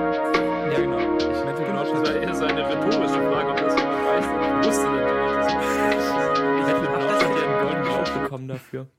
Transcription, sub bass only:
0.00 0.12 A#1 medium
0.34 0.72 A#1 medium
0.77 1.15 C#2 medium
1.20 1.41 D#2 medium
2.06 2.67 C#2 loud
2.72 3.30 G#1 loud
3.34 3.55 G#1 medium
4.20 5.45 C#2 loud
5.49 6.10 C#2 loud
6.15 6.74 G#1 loud
6.77 6.98 G#1 medium
7.20 7.58 G#1 medium
7.63 8.01 B1 medium
8.06 8.28 C#2 medium

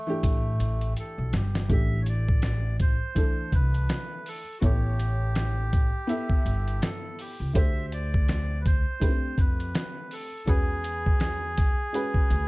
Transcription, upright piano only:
0.07 1.27 E3 medium
0.07 1.27 A3 medium
0.07 1.27 D4 medium
0.07 1.28 G4 loud
1.69 2.92 E3 medium
1.69 2.93 A3 medium
1.69 2.93 D4 medium
1.69 2.94 G4 medium
3.15 4.39 E3 medium
3.15 4.39 A3 medium
3.15 4.39 D4 medium
3.15 4.40 A4 medium
4.61 5.85 B3 medium
4.61 5.85 E4 medium
4.61 5.86 A4 medium
4.61 5.86 C#5 medium
6.07 7.31 B3 medium
6.07 7.31 E4 medium
6.07 7.32 A4 medium
6.07 7.32 E5 loud
7.53 8.77 A3 medium
7.53 8.78 D4 medium
7.53 8.78 G4 medium
7.53 8.79 C5 medium
9.00 10.24 A3 medium
9.00 10.24 D4 medium
9.00 10.25 G4 medium
9.00 9.10 B4 medium
9.09 10.28 C4 medium
10.46 11.70 G#3 medium
10.46 11.70 C#4 medium
10.46 11.71 F#4 medium
10.46 11.71 B4 medium
11.93 12.48 G#3 medium
11.93 12.48 C#4 medium
11.93 12.48 F#4 medium
11.93 12.48 B4 medium

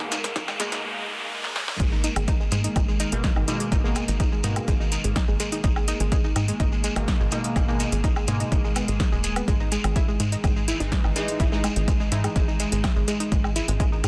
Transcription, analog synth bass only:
1.80 2.10 G#1 loud
2.16 2.46 G#1 loud
2.52 2.68 G#2 loud
2.76 3.06 G#1 loud
3.12 3.28 G#1 medium
3.36 3.44 G#1 medium
3.72 4.02 G#1 loud
4.08 4.38 G#1 loud
4.44 4.60 G#2 loud
4.68 4.98 G#1 loud
5.04 5.20 G#1 medium
5.28 5.36 G#1 medium
5.64 5.94 G#1 loud
6.00 6.30 G#1 loud
6.36 6.52 G#2 loud
6.60 6.90 G#1 loud
6.96 7.12 G#1 medium
7.20 7.28 G#1 medium
7.56 7.86 G#1 loud
7.92 8.22 G#1 loud
8.28 8.44 G#2 loud
8.52 8.82 G#1 loud
8.88 9.04 G#1 medium
9.12 9.42 D#1 loud
9.48 9.78 G#1 loud
9.84 10.14 G#1 loud
10.20 10.36 G#2 loud
10.44 10.74 G#1 loud
10.80 10.96 G#1 medium
11.04 11.12 G#1 medium
11.40 11.70 G#1 loud
11.76 12.06 G#1 loud
12.12 12.28 G#2 loud
12.36 12.66 G#1 loud
12.72 12.88 G#1 medium
12.96 13.04 G#1 medium
13.32 13.62 G#1 loud
13.68 13.98 G#1 loud
14.04 14.07 G#2 loud

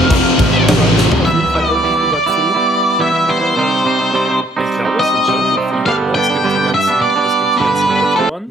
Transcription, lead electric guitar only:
0.00 0.64 F5 medium
1.25 1.55 E5 loud
1.55 2.12 D5 medium
2.13 3.01 D5 medium
3.01 3.29 E5 loud
3.29 4.39 C5 medium
5.00 5.53 D#5 loud
5.86 5.94 F5 medium
6.15 6.69 G5 loud
6.74 7.00 E5 medium
7.01 7.61 D5 medium
7.58 8.12 B4 medium
8.16 8.29 A4 medium

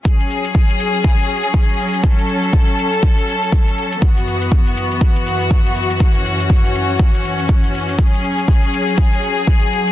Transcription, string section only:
0.05 3.98 F#3 medium
0.05 3.98 C#4 medium
0.05 2.02 G#4 medium
2.03 4.00 A4 medium
4.02 7.95 F#2 medium
4.02 7.95 E3 medium
4.02 5.98 B3 medium
4.02 7.95 F#4 medium
6.00 9.91 C#4 medium
7.98 9.91 F#3 medium
7.98 9.91 G#4 medium

